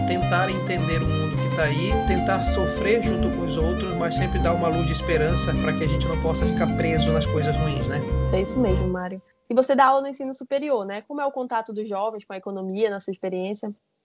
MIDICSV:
0, 0, Header, 1, 4, 480
1, 0, Start_track
1, 0, Tempo, 281558
1, 1320, Time_signature, 4, 2, 24, 8
1, 19133, End_track
2, 0, Start_track
2, 0, Title_t, "Fiddle"
2, 0, Program_c, 0, 110
2, 0, Note_on_c, 0, 77, 106
2, 380, Note_on_c, 0, 75, 127
2, 406, Note_off_c, 0, 77, 0
2, 850, Note_off_c, 0, 75, 0
2, 868, Note_on_c, 0, 72, 104
2, 1132, Note_on_c, 0, 77, 113
2, 1158, Note_off_c, 0, 72, 0
2, 1333, Note_off_c, 0, 77, 0
2, 1344, Note_on_c, 0, 75, 106
2, 1779, Note_off_c, 0, 75, 0
2, 1819, Note_on_c, 0, 75, 111
2, 2256, Note_off_c, 0, 75, 0
2, 2304, Note_on_c, 0, 72, 122
2, 2532, Note_off_c, 0, 72, 0
2, 2541, Note_on_c, 0, 72, 119
2, 2747, Note_off_c, 0, 72, 0
2, 2763, Note_on_c, 0, 70, 101
2, 3023, Note_on_c, 0, 72, 109
2, 3049, Note_off_c, 0, 70, 0
2, 3243, Note_on_c, 0, 79, 127
2, 3269, Note_off_c, 0, 72, 0
2, 3706, Note_on_c, 0, 77, 112
2, 3732, Note_off_c, 0, 79, 0
2, 4203, Note_on_c, 0, 74, 127
2, 4229, Note_off_c, 0, 77, 0
2, 4683, Note_off_c, 0, 74, 0
2, 4712, Note_on_c, 0, 72, 103
2, 4959, Note_on_c, 0, 77, 94
2, 4984, Note_off_c, 0, 72, 0
2, 5206, Note_on_c, 0, 74, 102
2, 5232, Note_off_c, 0, 77, 0
2, 5673, Note_on_c, 0, 72, 95
2, 5698, Note_off_c, 0, 74, 0
2, 6143, Note_on_c, 0, 74, 113
2, 6169, Note_off_c, 0, 72, 0
2, 6431, Note_on_c, 0, 75, 108
2, 6456, Note_off_c, 0, 74, 0
2, 6637, Note_on_c, 0, 77, 95
2, 6663, Note_off_c, 0, 75, 0
2, 6879, Note_off_c, 0, 77, 0
2, 6909, Note_on_c, 0, 77, 108
2, 7133, Note_on_c, 0, 79, 111
2, 7158, Note_off_c, 0, 77, 0
2, 7595, Note_on_c, 0, 77, 105
2, 7620, Note_off_c, 0, 79, 0
2, 8061, Note_on_c, 0, 75, 108
2, 8086, Note_off_c, 0, 77, 0
2, 8522, Note_off_c, 0, 75, 0
2, 8533, Note_on_c, 0, 72, 99
2, 8778, Note_on_c, 0, 77, 96
2, 8803, Note_off_c, 0, 72, 0
2, 8988, Note_off_c, 0, 77, 0
2, 8998, Note_on_c, 0, 75, 111
2, 9449, Note_off_c, 0, 75, 0
2, 9471, Note_on_c, 0, 75, 99
2, 9924, Note_off_c, 0, 75, 0
2, 9968, Note_on_c, 0, 72, 101
2, 10207, Note_off_c, 0, 72, 0
2, 10219, Note_on_c, 0, 72, 111
2, 10441, Note_on_c, 0, 70, 100
2, 10467, Note_off_c, 0, 72, 0
2, 10701, Note_off_c, 0, 70, 0
2, 10708, Note_on_c, 0, 72, 92
2, 10906, Note_on_c, 0, 79, 103
2, 10932, Note_off_c, 0, 72, 0
2, 11395, Note_on_c, 0, 77, 103
2, 11420, Note_off_c, 0, 79, 0
2, 11902, Note_on_c, 0, 74, 127
2, 11928, Note_off_c, 0, 77, 0
2, 12359, Note_off_c, 0, 74, 0
2, 12369, Note_on_c, 0, 72, 93
2, 12568, Note_on_c, 0, 75, 74
2, 12594, Note_off_c, 0, 72, 0
2, 12598, Note_on_c, 0, 77, 104
2, 12624, Note_off_c, 0, 75, 0
2, 12824, Note_on_c, 0, 75, 98
2, 12850, Note_off_c, 0, 77, 0
2, 13202, Note_off_c, 0, 75, 0
2, 13212, Note_on_c, 0, 74, 79
2, 13306, Note_on_c, 0, 72, 84
2, 13331, Note_off_c, 0, 74, 0
2, 13669, Note_on_c, 0, 70, 71
2, 13695, Note_off_c, 0, 72, 0
2, 13778, Note_on_c, 0, 72, 93
2, 13804, Note_off_c, 0, 70, 0
2, 14527, Note_off_c, 0, 72, 0
2, 14733, Note_on_c, 0, 72, 85
2, 14985, Note_off_c, 0, 72, 0
2, 19133, End_track
3, 0, Start_track
3, 0, Title_t, "Steel-string acoustic guitar"
3, 0, Program_c, 1, 25
3, 0, Note_on_c, 1, 48, 58
3, 0, Note_on_c, 1, 51, 60
3, 0, Note_on_c, 1, 55, 57
3, 0, Note_on_c, 1, 60, 72
3, 0, Note_on_c, 1, 63, 71
3, 236, Note_off_c, 1, 63, 0
3, 256, Note_on_c, 1, 63, 50
3, 269, Note_off_c, 1, 55, 0
3, 272, Note_off_c, 1, 48, 0
3, 273, Note_off_c, 1, 51, 0
3, 282, Note_off_c, 1, 60, 0
3, 289, Note_on_c, 1, 60, 55
3, 298, Note_on_c, 1, 55, 50
3, 600, Note_off_c, 1, 55, 0
3, 603, Note_on_c, 1, 51, 60
3, 620, Note_on_c, 1, 55, 60
3, 621, Note_off_c, 1, 63, 0
3, 632, Note_off_c, 1, 60, 0
3, 652, Note_on_c, 1, 63, 70
3, 653, Note_on_c, 1, 60, 69
3, 961, Note_off_c, 1, 51, 0
3, 970, Note_off_c, 1, 55, 0
3, 970, Note_off_c, 1, 63, 0
3, 986, Note_off_c, 1, 60, 0
3, 991, Note_on_c, 1, 63, 56
3, 1020, Note_on_c, 1, 60, 63
3, 1044, Note_on_c, 1, 55, 53
3, 1309, Note_on_c, 1, 48, 92
3, 1321, Note_off_c, 1, 55, 0
3, 1323, Note_on_c, 1, 51, 89
3, 1329, Note_off_c, 1, 60, 0
3, 1331, Note_off_c, 1, 63, 0
3, 1341, Note_on_c, 1, 55, 106
3, 1350, Note_on_c, 1, 60, 105
3, 1353, Note_on_c, 1, 63, 93
3, 1674, Note_off_c, 1, 63, 0
3, 1682, Note_off_c, 1, 60, 0
3, 1683, Note_off_c, 1, 48, 0
3, 1690, Note_off_c, 1, 51, 0
3, 1694, Note_off_c, 1, 55, 0
3, 1695, Note_on_c, 1, 63, 75
3, 1702, Note_on_c, 1, 60, 64
3, 1714, Note_on_c, 1, 55, 70
3, 1718, Note_on_c, 1, 51, 60
3, 1731, Note_on_c, 1, 48, 58
3, 2153, Note_off_c, 1, 63, 0
3, 2173, Note_on_c, 1, 63, 61
3, 2181, Note_off_c, 1, 55, 0
3, 2183, Note_off_c, 1, 51, 0
3, 2190, Note_off_c, 1, 48, 0
3, 2191, Note_off_c, 1, 60, 0
3, 2198, Note_on_c, 1, 60, 56
3, 2227, Note_on_c, 1, 55, 43
3, 2527, Note_on_c, 1, 51, 60
3, 2540, Note_off_c, 1, 63, 0
3, 2542, Note_off_c, 1, 55, 0
3, 2552, Note_off_c, 1, 60, 0
3, 2562, Note_on_c, 1, 55, 57
3, 2572, Note_on_c, 1, 60, 69
3, 2593, Note_on_c, 1, 63, 69
3, 2873, Note_off_c, 1, 63, 0
3, 2884, Note_off_c, 1, 51, 0
3, 2893, Note_on_c, 1, 63, 68
3, 2901, Note_off_c, 1, 55, 0
3, 2907, Note_off_c, 1, 60, 0
3, 2930, Note_on_c, 1, 60, 55
3, 2951, Note_on_c, 1, 55, 44
3, 3239, Note_on_c, 1, 38, 76
3, 3243, Note_off_c, 1, 63, 0
3, 3248, Note_on_c, 1, 45, 92
3, 3252, Note_on_c, 1, 50, 94
3, 3254, Note_off_c, 1, 55, 0
3, 3255, Note_off_c, 1, 60, 0
3, 3260, Note_on_c, 1, 57, 108
3, 3273, Note_on_c, 1, 65, 104
3, 3276, Note_on_c, 1, 60, 105
3, 3584, Note_off_c, 1, 65, 0
3, 3596, Note_off_c, 1, 57, 0
3, 3599, Note_off_c, 1, 60, 0
3, 3605, Note_on_c, 1, 65, 73
3, 3609, Note_off_c, 1, 38, 0
3, 3613, Note_off_c, 1, 45, 0
3, 3616, Note_off_c, 1, 50, 0
3, 3616, Note_on_c, 1, 57, 72
3, 3619, Note_on_c, 1, 60, 73
3, 3635, Note_on_c, 1, 50, 73
3, 3639, Note_on_c, 1, 38, 55
3, 3643, Note_on_c, 1, 45, 57
3, 4064, Note_off_c, 1, 65, 0
3, 4084, Note_on_c, 1, 65, 56
3, 4094, Note_off_c, 1, 57, 0
3, 4095, Note_off_c, 1, 60, 0
3, 4102, Note_on_c, 1, 60, 61
3, 4103, Note_off_c, 1, 50, 0
3, 4105, Note_off_c, 1, 38, 0
3, 4107, Note_off_c, 1, 45, 0
3, 4128, Note_on_c, 1, 57, 51
3, 4146, Note_on_c, 1, 50, 50
3, 4423, Note_off_c, 1, 50, 0
3, 4443, Note_on_c, 1, 50, 62
3, 4449, Note_off_c, 1, 57, 0
3, 4457, Note_off_c, 1, 65, 0
3, 4466, Note_off_c, 1, 60, 0
3, 4470, Note_on_c, 1, 57, 66
3, 4485, Note_on_c, 1, 60, 66
3, 4506, Note_on_c, 1, 65, 65
3, 4796, Note_off_c, 1, 65, 0
3, 4803, Note_off_c, 1, 50, 0
3, 4817, Note_off_c, 1, 57, 0
3, 4817, Note_off_c, 1, 60, 0
3, 4817, Note_on_c, 1, 65, 58
3, 4838, Note_on_c, 1, 60, 58
3, 4857, Note_on_c, 1, 57, 49
3, 4860, Note_on_c, 1, 50, 52
3, 5166, Note_off_c, 1, 65, 0
3, 5168, Note_off_c, 1, 50, 0
3, 5176, Note_off_c, 1, 60, 0
3, 5177, Note_on_c, 1, 38, 93
3, 5179, Note_off_c, 1, 57, 0
3, 5184, Note_on_c, 1, 45, 89
3, 5189, Note_on_c, 1, 50, 93
3, 5199, Note_on_c, 1, 57, 100
3, 5201, Note_on_c, 1, 60, 90
3, 5209, Note_on_c, 1, 65, 110
3, 5531, Note_off_c, 1, 65, 0
3, 5539, Note_off_c, 1, 38, 0
3, 5543, Note_off_c, 1, 45, 0
3, 5545, Note_off_c, 1, 50, 0
3, 5546, Note_off_c, 1, 60, 0
3, 5547, Note_off_c, 1, 57, 0
3, 5552, Note_on_c, 1, 65, 75
3, 5566, Note_on_c, 1, 60, 81
3, 5568, Note_on_c, 1, 57, 65
3, 5576, Note_on_c, 1, 50, 67
3, 5588, Note_on_c, 1, 45, 67
3, 5591, Note_on_c, 1, 38, 60
3, 6023, Note_off_c, 1, 65, 0
3, 6031, Note_off_c, 1, 57, 0
3, 6035, Note_off_c, 1, 50, 0
3, 6041, Note_off_c, 1, 45, 0
3, 6041, Note_on_c, 1, 65, 50
3, 6042, Note_off_c, 1, 38, 0
3, 6056, Note_off_c, 1, 60, 0
3, 6063, Note_on_c, 1, 60, 53
3, 6077, Note_on_c, 1, 57, 45
3, 6091, Note_on_c, 1, 50, 51
3, 6373, Note_off_c, 1, 50, 0
3, 6391, Note_off_c, 1, 57, 0
3, 6393, Note_on_c, 1, 50, 58
3, 6396, Note_off_c, 1, 65, 0
3, 6407, Note_off_c, 1, 60, 0
3, 6412, Note_on_c, 1, 57, 60
3, 6430, Note_on_c, 1, 60, 71
3, 6438, Note_on_c, 1, 65, 70
3, 6740, Note_off_c, 1, 50, 0
3, 6744, Note_off_c, 1, 65, 0
3, 6749, Note_off_c, 1, 57, 0
3, 6758, Note_off_c, 1, 60, 0
3, 6765, Note_on_c, 1, 65, 62
3, 6786, Note_on_c, 1, 60, 58
3, 6811, Note_on_c, 1, 57, 57
3, 6828, Note_on_c, 1, 50, 50
3, 7101, Note_off_c, 1, 65, 0
3, 7112, Note_off_c, 1, 60, 0
3, 7121, Note_on_c, 1, 48, 94
3, 7124, Note_off_c, 1, 57, 0
3, 7133, Note_off_c, 1, 50, 0
3, 7141, Note_on_c, 1, 51, 87
3, 7148, Note_on_c, 1, 55, 91
3, 7159, Note_on_c, 1, 60, 88
3, 7163, Note_on_c, 1, 63, 98
3, 7472, Note_off_c, 1, 48, 0
3, 7477, Note_off_c, 1, 60, 0
3, 7478, Note_off_c, 1, 63, 0
3, 7482, Note_off_c, 1, 51, 0
3, 7486, Note_off_c, 1, 55, 0
3, 7498, Note_on_c, 1, 60, 74
3, 7498, Note_on_c, 1, 63, 78
3, 7515, Note_on_c, 1, 55, 72
3, 7523, Note_on_c, 1, 51, 68
3, 7531, Note_on_c, 1, 48, 55
3, 7934, Note_off_c, 1, 63, 0
3, 7954, Note_on_c, 1, 63, 60
3, 7966, Note_off_c, 1, 55, 0
3, 7969, Note_off_c, 1, 51, 0
3, 7974, Note_off_c, 1, 48, 0
3, 7978, Note_off_c, 1, 60, 0
3, 7985, Note_on_c, 1, 60, 59
3, 8002, Note_on_c, 1, 55, 48
3, 8314, Note_off_c, 1, 63, 0
3, 8327, Note_on_c, 1, 51, 58
3, 8329, Note_off_c, 1, 60, 0
3, 8331, Note_off_c, 1, 55, 0
3, 8352, Note_on_c, 1, 55, 59
3, 8365, Note_on_c, 1, 60, 72
3, 8380, Note_on_c, 1, 63, 68
3, 8649, Note_off_c, 1, 63, 0
3, 8667, Note_off_c, 1, 51, 0
3, 8669, Note_on_c, 1, 63, 60
3, 8679, Note_off_c, 1, 55, 0
3, 8686, Note_off_c, 1, 60, 0
3, 8708, Note_on_c, 1, 60, 51
3, 8734, Note_on_c, 1, 55, 61
3, 9014, Note_off_c, 1, 63, 0
3, 9017, Note_off_c, 1, 55, 0
3, 9021, Note_on_c, 1, 48, 89
3, 9024, Note_off_c, 1, 60, 0
3, 9035, Note_on_c, 1, 51, 90
3, 9037, Note_on_c, 1, 55, 114
3, 9045, Note_on_c, 1, 60, 91
3, 9063, Note_on_c, 1, 63, 98
3, 9354, Note_off_c, 1, 63, 0
3, 9368, Note_off_c, 1, 60, 0
3, 9369, Note_off_c, 1, 55, 0
3, 9374, Note_on_c, 1, 63, 80
3, 9383, Note_off_c, 1, 48, 0
3, 9389, Note_on_c, 1, 60, 76
3, 9390, Note_off_c, 1, 51, 0
3, 9390, Note_on_c, 1, 55, 66
3, 9406, Note_on_c, 1, 48, 60
3, 9408, Note_on_c, 1, 51, 72
3, 9835, Note_off_c, 1, 63, 0
3, 9856, Note_on_c, 1, 63, 61
3, 9863, Note_off_c, 1, 55, 0
3, 9871, Note_off_c, 1, 48, 0
3, 9872, Note_off_c, 1, 51, 0
3, 9883, Note_off_c, 1, 60, 0
3, 9889, Note_on_c, 1, 60, 57
3, 9912, Note_on_c, 1, 55, 57
3, 10224, Note_off_c, 1, 63, 0
3, 10232, Note_off_c, 1, 55, 0
3, 10241, Note_off_c, 1, 60, 0
3, 10244, Note_on_c, 1, 51, 67
3, 10253, Note_on_c, 1, 55, 60
3, 10278, Note_on_c, 1, 60, 66
3, 10287, Note_on_c, 1, 63, 63
3, 10560, Note_off_c, 1, 63, 0
3, 10581, Note_on_c, 1, 63, 59
3, 10585, Note_off_c, 1, 51, 0
3, 10586, Note_off_c, 1, 60, 0
3, 10590, Note_off_c, 1, 55, 0
3, 10606, Note_on_c, 1, 60, 62
3, 10635, Note_on_c, 1, 55, 52
3, 10914, Note_on_c, 1, 38, 93
3, 10923, Note_off_c, 1, 55, 0
3, 10923, Note_on_c, 1, 45, 108
3, 10929, Note_off_c, 1, 63, 0
3, 10930, Note_on_c, 1, 57, 109
3, 10931, Note_off_c, 1, 60, 0
3, 10932, Note_on_c, 1, 53, 91
3, 10951, Note_on_c, 1, 60, 92
3, 10951, Note_on_c, 1, 62, 95
3, 11277, Note_off_c, 1, 62, 0
3, 11286, Note_off_c, 1, 60, 0
3, 11288, Note_off_c, 1, 38, 0
3, 11293, Note_off_c, 1, 45, 0
3, 11297, Note_off_c, 1, 57, 0
3, 11297, Note_on_c, 1, 62, 63
3, 11298, Note_off_c, 1, 53, 0
3, 11306, Note_on_c, 1, 60, 80
3, 11315, Note_on_c, 1, 57, 71
3, 11324, Note_on_c, 1, 45, 66
3, 11325, Note_on_c, 1, 53, 65
3, 11326, Note_on_c, 1, 38, 56
3, 11758, Note_off_c, 1, 62, 0
3, 11778, Note_on_c, 1, 62, 53
3, 11784, Note_off_c, 1, 57, 0
3, 11788, Note_off_c, 1, 60, 0
3, 11789, Note_off_c, 1, 45, 0
3, 11789, Note_off_c, 1, 53, 0
3, 11790, Note_off_c, 1, 38, 0
3, 11794, Note_on_c, 1, 60, 54
3, 11815, Note_on_c, 1, 57, 55
3, 11836, Note_on_c, 1, 53, 41
3, 12126, Note_off_c, 1, 53, 0
3, 12144, Note_off_c, 1, 62, 0
3, 12146, Note_on_c, 1, 53, 70
3, 12152, Note_off_c, 1, 57, 0
3, 12152, Note_off_c, 1, 60, 0
3, 12173, Note_on_c, 1, 57, 69
3, 12183, Note_on_c, 1, 60, 64
3, 12191, Note_on_c, 1, 62, 76
3, 12495, Note_off_c, 1, 53, 0
3, 12508, Note_off_c, 1, 57, 0
3, 12512, Note_off_c, 1, 62, 0
3, 12514, Note_off_c, 1, 60, 0
3, 12533, Note_on_c, 1, 62, 58
3, 12548, Note_on_c, 1, 60, 60
3, 12568, Note_on_c, 1, 57, 51
3, 12582, Note_on_c, 1, 53, 51
3, 12858, Note_on_c, 1, 48, 98
3, 12864, Note_off_c, 1, 62, 0
3, 12871, Note_off_c, 1, 60, 0
3, 12880, Note_off_c, 1, 53, 0
3, 12881, Note_off_c, 1, 57, 0
3, 12887, Note_on_c, 1, 51, 89
3, 12888, Note_on_c, 1, 55, 95
3, 12904, Note_on_c, 1, 63, 99
3, 12907, Note_on_c, 1, 58, 87
3, 13219, Note_off_c, 1, 48, 0
3, 13234, Note_off_c, 1, 51, 0
3, 13234, Note_off_c, 1, 55, 0
3, 13234, Note_off_c, 1, 63, 0
3, 13244, Note_off_c, 1, 58, 0
3, 13254, Note_on_c, 1, 63, 70
3, 13262, Note_on_c, 1, 58, 71
3, 13278, Note_on_c, 1, 51, 69
3, 13278, Note_on_c, 1, 55, 64
3, 13296, Note_on_c, 1, 48, 61
3, 13705, Note_off_c, 1, 63, 0
3, 13712, Note_on_c, 1, 63, 57
3, 13734, Note_off_c, 1, 48, 0
3, 13742, Note_off_c, 1, 58, 0
3, 13749, Note_on_c, 1, 58, 52
3, 13755, Note_off_c, 1, 55, 0
3, 13762, Note_on_c, 1, 55, 44
3, 14066, Note_off_c, 1, 55, 0
3, 14070, Note_off_c, 1, 63, 0
3, 14072, Note_off_c, 1, 51, 0
3, 14079, Note_on_c, 1, 51, 65
3, 14086, Note_on_c, 1, 55, 62
3, 14088, Note_off_c, 1, 58, 0
3, 14121, Note_on_c, 1, 58, 65
3, 14125, Note_on_c, 1, 63, 69
3, 14414, Note_off_c, 1, 63, 0
3, 14420, Note_off_c, 1, 51, 0
3, 14424, Note_off_c, 1, 55, 0
3, 14435, Note_on_c, 1, 63, 68
3, 14441, Note_off_c, 1, 58, 0
3, 14465, Note_on_c, 1, 58, 61
3, 14485, Note_on_c, 1, 55, 52
3, 14773, Note_off_c, 1, 63, 0
3, 14788, Note_off_c, 1, 58, 0
3, 14799, Note_off_c, 1, 55, 0
3, 14806, Note_on_c, 1, 48, 91
3, 14824, Note_on_c, 1, 51, 88
3, 14827, Note_on_c, 1, 55, 108
3, 14828, Note_on_c, 1, 58, 98
3, 14840, Note_on_c, 1, 63, 107
3, 14989, Note_off_c, 1, 48, 0
3, 14998, Note_off_c, 1, 51, 0
3, 15000, Note_off_c, 1, 55, 0
3, 15000, Note_off_c, 1, 58, 0
3, 15006, Note_off_c, 1, 63, 0
3, 19133, End_track
4, 0, Start_track
4, 0, Title_t, "Upright bass"
4, 0, Program_c, 2, 32
4, 0, Note_on_c, 2, 43, 87
4, 245, Note_off_c, 2, 43, 0
4, 355, Note_on_c, 2, 48, 123
4, 722, Note_off_c, 2, 48, 0
4, 824, Note_on_c, 2, 48, 76
4, 1195, Note_off_c, 2, 48, 0
4, 1302, Note_on_c, 2, 48, 96
4, 1407, Note_off_c, 2, 48, 0
4, 1566, Note_on_c, 2, 48, 101
4, 1740, Note_off_c, 2, 48, 0
4, 1779, Note_on_c, 2, 43, 92
4, 2153, Note_off_c, 2, 43, 0
4, 2258, Note_on_c, 2, 48, 108
4, 2632, Note_off_c, 2, 48, 0
4, 2745, Note_on_c, 2, 48, 91
4, 3116, Note_off_c, 2, 48, 0
4, 3236, Note_on_c, 2, 38, 112
4, 3336, Note_off_c, 2, 38, 0
4, 3504, Note_on_c, 2, 38, 109
4, 3671, Note_off_c, 2, 38, 0
4, 3720, Note_on_c, 2, 33, 104
4, 4087, Note_off_c, 2, 33, 0
4, 4192, Note_on_c, 2, 38, 106
4, 4562, Note_off_c, 2, 38, 0
4, 4684, Note_on_c, 2, 38, 79
4, 5049, Note_off_c, 2, 38, 0
4, 5158, Note_on_c, 2, 38, 102
4, 5258, Note_off_c, 2, 38, 0
4, 5426, Note_on_c, 2, 38, 112
4, 5594, Note_off_c, 2, 38, 0
4, 5654, Note_on_c, 2, 33, 93
4, 6016, Note_off_c, 2, 33, 0
4, 6131, Note_on_c, 2, 38, 109
4, 6495, Note_off_c, 2, 38, 0
4, 6615, Note_on_c, 2, 35, 67
4, 6977, Note_off_c, 2, 35, 0
4, 7087, Note_on_c, 2, 36, 126
4, 7185, Note_off_c, 2, 36, 0
4, 7335, Note_on_c, 2, 36, 99
4, 7508, Note_off_c, 2, 36, 0
4, 7559, Note_on_c, 2, 43, 91
4, 7927, Note_off_c, 2, 43, 0
4, 8047, Note_on_c, 2, 36, 105
4, 8413, Note_off_c, 2, 36, 0
4, 8523, Note_on_c, 2, 36, 74
4, 8890, Note_off_c, 2, 36, 0
4, 9000, Note_on_c, 2, 36, 103
4, 9101, Note_off_c, 2, 36, 0
4, 9259, Note_on_c, 2, 36, 116
4, 9430, Note_off_c, 2, 36, 0
4, 9468, Note_on_c, 2, 43, 97
4, 9840, Note_off_c, 2, 43, 0
4, 9966, Note_on_c, 2, 36, 105
4, 10332, Note_off_c, 2, 36, 0
4, 10435, Note_on_c, 2, 37, 78
4, 10805, Note_off_c, 2, 37, 0
4, 10911, Note_on_c, 2, 38, 104
4, 11014, Note_off_c, 2, 38, 0
4, 11174, Note_on_c, 2, 38, 96
4, 11347, Note_off_c, 2, 38, 0
4, 11396, Note_on_c, 2, 33, 106
4, 11765, Note_off_c, 2, 33, 0
4, 11865, Note_on_c, 2, 38, 118
4, 12237, Note_off_c, 2, 38, 0
4, 12348, Note_on_c, 2, 43, 77
4, 12719, Note_off_c, 2, 43, 0
4, 12827, Note_on_c, 2, 36, 112
4, 12932, Note_off_c, 2, 36, 0
4, 13090, Note_on_c, 2, 36, 104
4, 13263, Note_off_c, 2, 36, 0
4, 13333, Note_on_c, 2, 43, 82
4, 13694, Note_off_c, 2, 43, 0
4, 13809, Note_on_c, 2, 36, 112
4, 14171, Note_off_c, 2, 36, 0
4, 14275, Note_on_c, 2, 38, 74
4, 14509, Note_off_c, 2, 38, 0
4, 14557, Note_on_c, 2, 36, 78
4, 14749, Note_off_c, 2, 36, 0
4, 14779, Note_on_c, 2, 36, 107
4, 15010, Note_off_c, 2, 36, 0
4, 19133, End_track
0, 0, End_of_file